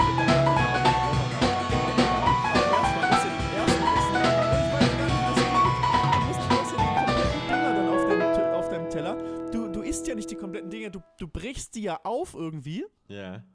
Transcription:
0.00 upright bass E1, steel-string acoustic guitar E3 G#3 D4 E4, upright piano B5
0.17 upright bass B1, steel-string acoustic guitar E3 G#3 D4 E4, upright piano G#5, ride
0.28 upright bass C#2, steel-string acoustic guitar E2 B2 E3 G#3 D4 E4, upright piano E5, kick, snare, ride
0.45 steel-string acoustic guitar E3 G#3 D4 E4, upright piano B5, ride
0.56 upright bass B1, steel-string acoustic guitar B2 D#3 A3 B3 F#4, upright piano G#5, kick, ride
0.74 steel-string acoustic guitar B3 F#4, upright piano F#5, snare, ride
0.78 steel-string acoustic guitar A3
0.85 upright bass B1, steel-string acoustic guitar B2 D#3 A3 B3 F#4, upright piano A5, snare, ride
1.03 steel-string acoustic guitar A3 B3 F#4, ride
1.13 upright bass B1, steel-string acoustic guitar D#3 A3 B3, kick, ride
1.17 steel-string acoustic guitar F#4
1.30 upright bass F#2, steel-string acoustic guitar A3 B3 F#4, ride
1.41 upright bass F#2, steel-string acoustic guitar B2 D#3 A3 B3 F#4, kick, snare, ride
1.59 steel-string acoustic guitar A3 B3 F#4, ride
1.69 upright bass B1, steel-string acoustic guitar B2 D#3 A3 B3 F#4, kick, ride
1.87 steel-string acoustic guitar A3 B3 F#4, ride
1.97 upright bass B1, steel-string acoustic guitar B2 D#3 A3 B3 F#4, snare, ride
2.15 steel-string acoustic guitar A3 B3 F#4, ride
2.22 upright piano A#5, ride
2.26 upright bass B1, steel-string acoustic guitar D#3 A3 B3 F#4, upright piano B5, kick
2.44 upright bass F#2, steel-string acoustic guitar A3 B3 F#4, upright piano G#5, ride
2.54 upright bass F#2, steel-string acoustic guitar B2 D#3 A3 B3 F#4, upright piano D5, kick, snare, ride
2.72 steel-string acoustic guitar A3 B3 F#4, upright piano B5, ride
2.83 upright bass A1, steel-string acoustic guitar A2 E3 G3 C#4 E4, upright piano G5, kick, ride
3.01 steel-string acoustic guitar G3 C#4 E4, upright piano F#5, snare, ride
3.11 upright bass A1, steel-string acoustic guitar A2 E3 G3 C#4 E4, upright piano G5 E6, snare, ride
3.29 steel-string acoustic guitar G3 C#4 E4, ride
3.39 upright bass A1, steel-string acoustic guitar E3 G3 C#4 E4, kick, ride
3.57 upright bass E2, steel-string acoustic guitar G3 C#4 E4, ride
3.67 upright bass D#2, steel-string acoustic guitar A2 E3 G3 C#4 E4, kick, snare, ride
3.82 steel-string acoustic guitar E4, upright piano A#5, ride
3.87 steel-string acoustic guitar G3 C#4, upright piano B5
3.96 upright bass E1, steel-string acoustic guitar E2 B2 E3 G#3 D4 E4, upright piano B5, kick, ride
4.12 steel-string acoustic guitar E3 G#3 D4 E4, upright piano F#5, snare, ride
4.20 upright bass E1, steel-string acoustic guitar E2 B2 E3, upright piano D#5, snare, ride
4.24 steel-string acoustic guitar G#3 D4 E4, upright piano E5
4.37 steel-string acoustic guitar E4, upright piano D#5, ride
4.42 steel-string acoustic guitar E3 G#3 D4, upright piano E5
4.51 upright bass E1, steel-string acoustic guitar E3 G#3 D4 E4, kick, ride
4.69 upright bass B1, steel-string acoustic guitar E3 G#3 D4 E4, ride
4.80 upright bass B1, steel-string acoustic guitar E2 B2 E3 G#3 D4 E4, kick, snare, ride
4.98 steel-string acoustic guitar E3 G#3 D4 E4, ride
5.08 upright bass B1, steel-string acoustic guitar B2 D#3 A3 B3 F#4, kick, ride
5.25 steel-string acoustic guitar A3 B3 F#4, ride
5.36 upright bass B1, steel-string acoustic guitar B2 D#3 A3 B3 F#4, snare, ride
5.54 steel-string acoustic guitar A3 B3 F#4, upright piano C#6, ride
5.64 upright bass B1, steel-string acoustic guitar D#3 A3 B3 F#4, upright piano B5, kick, ride
5.82 upright bass F#2, steel-string acoustic guitar A3 B3 F#4, upright piano B5, ride
5.89 steel-string acoustic guitar B2 D#3 A3 B3 F#4, upright piano A#5, kick, snare
5.93 upright bass F#2, upright piano B5
6.03 mid tom
6.08 steel-string acoustic guitar B3 F#4, upright piano A#5
6.12 steel-string acoustic guitar A3, upright piano B5, floor tom
6.20 upright bass B1, steel-string acoustic guitar B2 D#3 A3 B3 F#4, kick, closed hi-hat
6.38 upright bass F#2, steel-string acoustic guitar A3 B3 F#4, snare, closed hi-hat
6.48 upright bass A2, steel-string acoustic guitar D#3 A3 B3 F#4, upright piano B5, snare, closed hi-hat
6.67 steel-string acoustic guitar A3 B3 F#4, closed hi-hat
6.78 upright bass F#2, steel-string acoustic guitar B2 D#3 A3 B3 F#4, upright piano A5, kick, closed hi-hat
6.96 upright bass D#2, steel-string acoustic guitar A3 B3 F#4, upright piano G5, closed hi-hat
7.06 upright bass B1, steel-string acoustic guitar D#3 A3 B3 F#4, upright piano D5, snare
7.16 snare
7.22 upright bass E1, steel-string acoustic guitar E2 B2, kick, crash
7.27 steel-string acoustic guitar E3 G#3 D4
7.31 steel-string acoustic guitar E4
7.49 upright piano F5
7.53 upright piano F#5
7.92 upright piano C#5
8.10 upright piano G#4
8.20 upright piano E4

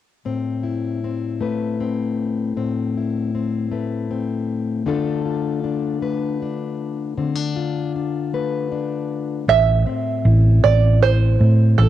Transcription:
0.25 steel-string acoustic guitar A2 C4
0.63 steel-string acoustic guitar E4
1.04 steel-string acoustic guitar C4
1.41 steel-string acoustic guitar A3 B4
1.80 steel-string acoustic guitar C4
2.57 steel-string acoustic guitar A2 C4
2.97 steel-string acoustic guitar E4
3.35 steel-string acoustic guitar C4
3.71 steel-string acoustic guitar A3 B4
4.11 steel-string acoustic guitar C4
4.86 steel-string acoustic guitar D3 A3 D4 F4 A4
5.26 steel-string acoustic guitar F4
5.64 steel-string acoustic guitar D4
6.01 steel-string acoustic guitar A3 B4
6.42 steel-string acoustic guitar D4
7.17 steel-string acoustic guitar D3 C4
7.35 steel-string acoustic guitar D4
7.56 steel-string acoustic guitar F4
7.96 steel-string acoustic guitar D4
8.33 steel-string acoustic guitar A3 B4
8.72 steel-string acoustic guitar D4
9.48 fingered electric bass A1, steel-string acoustic guitar A2, five-string banjo E5
9.87 steel-string acoustic guitar C4
10.25 fingered electric bass A1, steel-string acoustic guitar E4
10.64 fingered electric bass A1, steel-string acoustic guitar E3, five-string banjo D5
11.02 steel-string acoustic guitar E4, five-string banjo C5
11.40 fingered electric bass A2, steel-string acoustic guitar C4
11.77 fingered electric bass A1, steel-string acoustic guitar A2, five-string banjo A4

